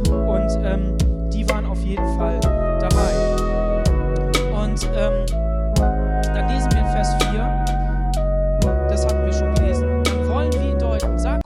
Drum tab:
CC |------|x-----|------|------|
HH |x-xx-x|xxxxxx|xxxxxx|xxxxxx|
SD |---r--|---o--|---o--|---o--|
BD |o-o--o|o-o---|o-o---|o-o---|